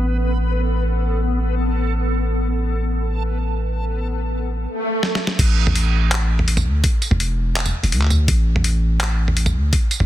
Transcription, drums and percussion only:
5.03 snare medium
5.15 snare medium
5.27 snare medium
5.39 kick loud
5.39 closed hi-hat medium
5.39 crash loud
5.67 mid tom medium
5.75 closed hi-hat medium
6.12 clap loud
6.12 closed hi-hat medium
6.39 mid tom medium
6.48 closed hi-hat medium
6.57 mid tom medium
6.57 tambourine soft
6.84 kick loud
6.84 closed hi-hat medium
7.02 closed hi-hat soft
7.02 tambourine soft
7.11 mid tom medium
7.20 closed hi-hat medium
7.56 clap loud
7.56 closed hi-hat medium
7.66 mid tom medium
7.66 tambourine medium
7.84 closed hi-hat soft
7.92 closed hi-hat medium
8.02 clap soft
8.10 mid tom medium
8.10 tambourine soft
8.28 kick loud
8.28 closed hi-hat medium
8.56 mid tom medium
8.64 closed hi-hat medium
9.01 clap loud
9.01 closed hi-hat medium
9.28 mid tom medium
9.37 closed hi-hat medium
9.46 mid tom medium
9.46 tambourine soft
9.73 kick loud
9.73 closed hi-hat medium
9.91 closed hi-hat soft
9.91 tambourine soft
10.00 mid tom medium

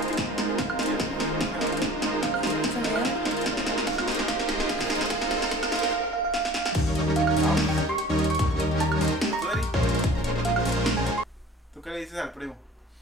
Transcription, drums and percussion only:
0.02 closed hi-hat medium
0.08 closed hi-hat soft
0.13 closed hi-hat medium
0.17 kick medium
0.17 snare medium
0.17 closed hi-hat medium
0.38 snare medium
0.38 closed hi-hat medium
0.58 kick medium
0.58 snare medium
0.58 closed hi-hat medium
0.70 high woodblock medium
0.79 snare medium
0.79 closed hi-hat soft
0.83 closed hi-hat medium
0.86 closed hi-hat medium
1.00 kick medium
1.00 snare medium
1.00 closed hi-hat medium
1.20 snare medium
1.20 closed hi-hat medium
1.41 kick loud
1.41 snare medium
1.41 closed hi-hat medium
1.61 snare medium
1.61 closed hi-hat soft
1.67 closed hi-hat medium
1.72 closed hi-hat soft
1.77 closed hi-hat medium
1.82 kick loud
1.82 snare medium
1.82 closed hi-hat medium
2.02 snare medium
2.02 closed hi-hat medium
2.23 kick loud
2.23 snare medium
2.23 closed hi-hat medium
2.34 high woodblock medium
2.43 snare medium
2.43 closed hi-hat soft
2.47 closed hi-hat medium
2.50 closed hi-hat medium
2.64 kick loud
2.64 snare medium
2.64 closed hi-hat medium
2.84 snare medium
2.84 closed hi-hat medium
2.96 high woodblock medium
3.05 kick loud
3.05 snare medium
3.05 closed hi-hat medium
3.25 snare medium
3.25 closed hi-hat soft
3.31 closed hi-hat medium
3.37 closed hi-hat soft
3.41 closed hi-hat medium
3.46 kick medium
3.46 snare medium
3.46 closed hi-hat medium
3.57 snare medium
3.67 snare medium
3.67 closed hi-hat medium
3.78 snare medium
3.87 kick medium
3.87 snare loud
3.87 closed hi-hat medium
3.98 snare medium
3.98 high woodblock medium
4.08 snare medium
4.08 closed hi-hat soft
4.11 closed hi-hat medium
4.15 closed hi-hat medium
4.19 snare medium
4.28 kick medium
4.28 snare loud
4.28 closed hi-hat medium
4.39 snare medium
4.49 snare loud
4.49 closed hi-hat medium
4.60 snare medium
4.69 kick loud
4.69 snare loud
4.69 closed hi-hat medium
4.81 snare medium
4.90 snare loud
4.90 closed hi-hat soft
4.95 closed hi-hat medium
5.01 snare medium
5.01 closed hi-hat soft
5.06 closed hi-hat medium
5.10 kick loud
5.10 snare loud
5.10 closed hi-hat medium
5.22 snare medium
5.31 snare loud
5.31 closed hi-hat medium
5.42 snare medium
5.51 kick loud
5.51 snare loud
5.51 closed hi-hat medium
5.63 snare medium
5.63 high woodblock medium
5.72 snare loud
5.72 closed hi-hat medium
5.76 closed hi-hat medium
5.79 closed hi-hat medium
5.83 snare loud
6.34 snare medium
6.45 snare medium
6.54 snare medium
6.65 snare medium
6.75 kick loud
6.75 closed hi-hat medium
6.75 crash loud
6.95 closed hi-hat medium
7.16 closed hi-hat medium
7.27 high woodblock medium
7.37 closed hi-hat medium
7.37 open hi-hat medium
7.43 closed hi-hat medium
7.57 snare loud
7.57 closed hi-hat medium
7.78 closed hi-hat medium
7.98 closed hi-hat medium
8.19 closed hi-hat soft
8.24 closed hi-hat medium
8.30 closed hi-hat soft
8.35 closed hi-hat medium
8.39 kick loud
8.39 closed hi-hat medium
8.60 closed hi-hat medium
8.80 closed hi-hat medium
8.92 high woodblock medium
9.01 closed hi-hat medium
9.01 open hi-hat medium
9.08 closed hi-hat medium
9.21 snare loud
9.21 closed hi-hat medium
9.42 closed hi-hat medium
9.53 kick medium
9.53 high woodblock medium
9.63 closed hi-hat medium
9.74 kick loud
9.83 closed hi-hat soft
9.89 closed hi-hat medium
9.95 closed hi-hat medium
9.99 closed hi-hat medium
10.04 kick loud
10.04 closed hi-hat medium
10.24 closed hi-hat medium
10.45 closed hi-hat medium
10.56 high woodblock medium
10.65 closed hi-hat medium
10.65 open hi-hat medium
10.72 closed hi-hat medium
10.86 snare loud
10.86 closed hi-hat medium
11.07 closed hi-hat medium

